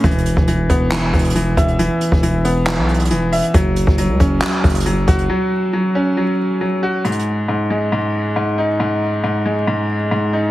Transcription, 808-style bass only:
\new Staff \with { instrumentName = "808-style bass" } { \clef bass \time 4/4 \key gis \minor \tempo 4 = 137 e,,8. e,,8. e,,4 e,,4 e,,8~ | e,,16 r8 e,,4. b,,8. e,,8. r16 | fis,,8. fis,,8 cis,16 fis,,8 r8 fis,,4 fis,,8 | r1 |
r1 | r1 | }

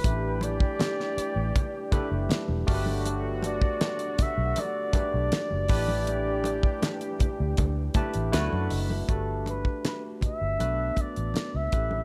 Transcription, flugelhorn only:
\new Staff \with { instrumentName = "Flugelhorn" } { \time 4/4 \key g \lydian \tempo 4 = 80 b'8 d''2. r8 | r8 d''4 e''8 d''2~ | d''2. r4 | a'8 b'8 b'8 e''4 d''8. e''8. | }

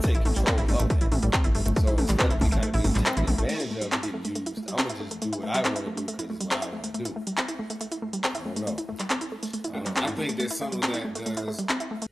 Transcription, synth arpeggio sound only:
\new Staff \with { instrumentName = "Synth arpeggio sound" } { \time 4/4 \key a \minor \tempo 4 = 139 a16 e'16 a16 g16 c'16 e'16 a16 a16 a16 e'16 a16 g16 c'16 e'16 a16 a16 | a16 e'16 a16 g16 c'16 e'16 a16 a16 a16 e'16 a16 g16 c'16 e'16 a16 a16 | a16 e'16 a16 g16 c'16 e'16 a16 a16 a16 e'16 a16 g16 c'16 e'16 a16 a16 | a16 e'16 a16 g16 c'16 e'16 a16 a16 a16 e'16 a16 g16 c'16 e'16 a16 a16 |
a16 e'16 a16 g16 c'16 e'16 a16 a16 a16 e'16 a16 g16 c'16 e'16 a16 a16 | a16 e'16 a16 g16 c'16 e'16 a16 a16 a16 e'16 a16 g16 c'16 e'16 a16 a16 | a16 e'16 a16 g16 c'16 e'16 a16 a16 a16 e'16 a16 g16 c'16 e'16 a16 a16 | }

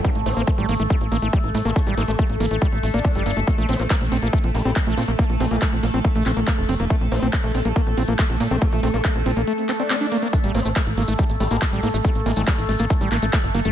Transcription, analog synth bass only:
\new Staff \with { instrumentName = "Analog synth bass" } { \clef bass \time 4/4 \key bes \lydian \tempo 4 = 140 r16 a,,16 a,,16 a,,16 r16 a,,16 a,,16 a,,16 r16 a,,16 a,,16 a,,16 r16 a,,16 a,16 a,,16 | r16 a,,16 a,,16 a,,16 r16 a,,16 a,,16 a,,16 r16 a,,16 a,,16 a,,16 r16 g,,16 g,,16 g,,16 | r16 bes,,16 bes,,16 bes,,16 r16 bes,,16 bes,,16 bes,,16 r16 bes,,16 bes,,16 bes,,16 r16 bes,,16 bes,16 bes,,16 | r16 bes,,16 bes,,16 bes,,16 r16 bes,,16 bes,,16 bes,,16 r16 bes,,16 bes,,16 bes,,16 r16 f,,16 f,,16 f,,16 |
r16 bes,,16 bes,,16 bes,,16 r16 bes,,16 bes,,16 bes,,16 r16 bes,,16 bes,,16 bes,,16 r16 bes,,16 bes,16 bes,,16 | r16 bes,,16 bes,,16 bes,,16 r16 bes,,16 bes,,16 bes,,16 r2 | r16 a,,16 a,,16 a,,16 r16 a,,16 a,,16 a,,16 r16 a,,16 a,,16 a,,16 r16 a,,16 a,16 a,,16 | r16 a,,16 a,,16 a,,16 r16 a,,16 a,,16 a,,16 r16 a,,16 a,,16 a,,16 r16 g,,16 g,,16 g,,16 | }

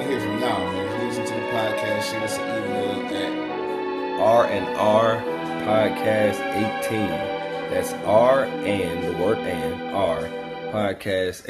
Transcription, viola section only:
\new Staff \with { instrumentName = "Viola section" } { \time 3/4 \key e \dorian \tempo 4 = 68 dis'8 cis'8 b8 dis'8 cis'4 | b8 dis'8 cis'4 b4 | e'8 d'8 cis'8 b8 d'8 cis'8 | b2. | }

